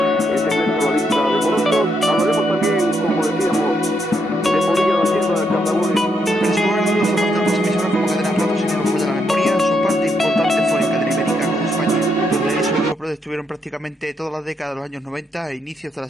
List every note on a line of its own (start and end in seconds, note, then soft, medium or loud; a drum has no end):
0.00 9.55 E3 medium
0.00 0.16 A3 medium
0.00 0.17 D4 medium
0.00 0.17 E4 medium
0.00 0.17 F#4 medium
0.00 7.13 F#4 medium
0.00 12.92 F#4 medium
0.00 0.18 C#5 medium
0.00 0.53 C#5 medium
0.00 2.29 E5 medium
0.00 12.92 F#5 medium
0.19 0.62 A3 medium
0.19 0.63 D4 medium
0.19 0.63 E4 medium
0.19 0.63 F#4 medium
0.19 0.64 C#5 medium
0.19 cabasa medium
0.37 cabasa medium
0.50 1.13 A4 medium
0.50 cabasa soft
0.66 1.07 A3 medium
0.66 1.08 D4 medium
0.66 1.08 E4 medium
0.66 1.08 F#4 medium
0.66 1.09 C#5 medium
0.81 cabasa medium
0.98 cabasa medium
1.10 1.53 A3 medium
1.10 1.54 D4 medium
1.10 1.54 E4 medium
1.10 1.54 F#4 medium
1.10 1.62 B4 medium
1.10 1.55 C#5 medium
1.10 cabasa soft
1.42 cabasa medium
1.57 2.14 A3 medium
1.57 2.14 D4 medium
1.57 2.15 E4 medium
1.57 2.15 F#4 medium
1.57 2.15 B4 medium
1.57 cabasa soft
1.66 1.72 D5 medium
1.72 1.80 C#5 medium
1.72 cabasa soft
2.02 2.89 D5 medium
2.02 cabasa medium
2.18 2.59 A3 medium
2.18 2.59 D4 medium
2.18 2.59 E4 medium
2.18 2.60 F#4 medium
2.18 2.60 D5 medium
2.18 cabasa medium
2.33 4.72 B4 medium
2.33 cabasa soft
2.61 3.05 A3 medium
2.61 3.05 D4 medium
2.61 3.05 E4 medium
2.61 3.06 F#4 medium
2.61 3.06 D5 medium
2.61 cabasa medium
2.79 cabasa medium
2.93 cabasa soft
3.08 3.50 A3 medium
3.08 3.50 D4 medium
3.08 3.50 E4 medium
3.08 3.51 F#4 medium
3.08 3.51 C#5 medium
3.23 cabasa medium
3.41 cabasa medium
3.52 3.96 A3 medium
3.52 3.96 D4 medium
3.52 3.96 E4 medium
3.52 3.97 F#4 medium
3.52 3.97 C#5 loud
3.52 cabasa soft
3.84 cabasa medium
4.00 cabasa medium
4.12 4.26 A3 medium
4.12 4.26 D4 medium
4.12 4.26 E4 medium
4.12 4.27 F#4 medium
4.12 4.27 C#5 medium
4.12 cabasa soft
4.29 4.40 A3 medium
4.29 4.40 D4 medium
4.29 4.41 E4 medium
4.29 4.41 F#4 medium
4.29 4.42 D5 medium
4.42 5.01 G#3 medium
4.42 5.01 D#4 medium
4.42 5.01 E4 medium
4.42 5.02 F#4 medium
4.42 5.02 B4 medium
4.42 4.76 C#5 medium
4.42 cabasa medium
4.61 cabasa soft
4.74 9.55 F#3 medium
4.74 5.96 C#5 loud
4.74 9.55 D#5 medium
4.74 cabasa soft
5.03 5.47 G#3 medium
5.03 5.47 D#4 medium
5.03 5.47 E4 medium
5.03 5.48 F#4 medium
5.03 5.48 B4 medium
5.03 cabasa medium
5.22 cabasa medium
5.36 cabasa soft
5.50 5.91 G#3 medium
5.50 5.92 D#4 medium
5.50 5.92 E4 medium
5.50 5.93 F#4 medium
5.50 5.93 B4 medium
5.66 cabasa medium
5.83 cabasa medium
5.94 6.38 G#3 medium
5.94 6.38 D#4 medium
5.94 6.38 E4 medium
5.94 6.39 F#4 medium
5.94 6.05 B4 medium
5.94 6.39 B4 medium
5.94 cabasa medium
6.26 6.57 A4 medium
6.26 cabasa medium
6.41 6.98 G#3 medium
6.41 6.99 D#4 medium
6.41 6.99 E4 medium
6.41 6.99 F#4 medium
6.41 7.00 G#4 medium
6.41 cabasa medium
6.57 7.16 G#4 medium
6.57 cabasa soft
6.87 cabasa medium
7.02 7.43 G#3 medium
7.02 7.44 D#4 medium
7.02 7.44 E4 medium
7.02 7.44 F#4 medium
7.02 7.45 B4 medium
7.02 cabasa medium
7.16 9.57 G#4 medium
7.16 8.95 G#4 medium
7.16 cabasa soft
7.46 7.90 G#3 medium
7.46 7.90 D#4 medium
7.46 7.90 E4 medium
7.46 7.91 F#4 medium
7.46 7.91 B4 medium
7.46 cabasa medium
7.64 cabasa soft
7.79 cabasa medium
7.93 8.34 G#3 medium
7.93 8.34 D#4 medium
7.93 8.35 E4 medium
7.93 8.35 F#4 medium
7.93 8.36 B4 medium
8.08 cabasa medium
8.24 cabasa medium
8.37 8.80 G#3 medium
8.37 8.81 D#4 medium
8.37 8.81 E4 medium
8.37 8.82 F#4 medium
8.37 8.82 B4 medium
8.37 cabasa soft
8.69 cabasa medium
8.84 9.41 G#3 medium
8.84 9.41 D#4 medium
8.84 9.42 E4 medium
8.84 9.42 F#4 medium
8.84 9.43 G#4 medium
8.84 cabasa medium
8.99 cabasa soft
9.29 9.58 C#5 medium
9.29 cabasa medium
9.45 9.86 A3 medium
9.45 9.86 D4 medium
9.45 9.86 E4 medium
9.45 9.87 F#4 medium
9.45 9.87 C#5 medium
9.45 cabasa medium
9.59 12.92 E3 medium
9.59 12.92 F#4 medium
9.59 12.92 C#5 medium
9.59 10.20 C#5 medium
9.59 riser medium
9.59 cabasa soft
9.89 10.32 A3 medium
9.89 10.33 D4 medium
9.89 10.33 E4 medium
9.89 10.33 F#4 medium
9.89 10.34 C#5 medium
9.89 cabasa medium
10.08 cabasa soft
10.20 10.44 E5 medium
10.20 cabasa soft
10.35 10.77 A3 medium
10.35 10.77 D4 medium
10.35 10.77 E4 medium
10.35 10.78 F#4 medium
10.35 10.78 C#5 medium
10.44 10.49 F#5 medium
10.50 12.92 E5 loud
10.50 cabasa medium
10.68 cabasa medium
10.80 11.23 A3 medium
10.80 11.23 D4 medium
10.80 11.24 E4 medium
10.80 11.24 F#4 medium
10.80 11.24 C#5 medium
10.80 cabasa soft
11.11 cabasa medium
11.27 11.84 A3 medium
11.27 11.84 D4 medium
11.27 11.84 E4 medium
11.27 11.85 F#4 medium
11.27 11.85 B4 medium
11.27 cabasa soft
11.42 cabasa soft
11.72 cabasa medium
11.87 12.28 A3 medium
11.87 12.29 D4 medium
11.87 12.29 E4 medium
11.87 12.29 F#4 medium
11.87 12.30 C#5 medium
11.87 cabasa medium
12.02 cabasa soft
12.31 12.75 A3 medium
12.31 12.75 D4 medium
12.31 12.75 E4 medium
12.31 12.76 F#4 medium
12.31 12.76 C#5 medium
12.31 cabasa medium
12.50 cabasa soft
12.63 cabasa soft
12.78 12.92 A3 medium
12.78 12.92 D4 medium
12.78 12.92 E4 medium
12.78 12.92 F#4 medium
12.78 12.92 C#5 medium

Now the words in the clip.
en secreto la lista de morosos. Hablaremos también, como decíamos, de Polilla da Silva, cazagoles Uruguay. Pero sin lugar a dudas, aparte de otras emisoras como Cadena Gato, si no nos falla la memoria, su parte importante fue en Cadena Ibérica Radio España, donde él y su equipo estuvieron prácticamente todas las décadas de los años 90 e inicios de la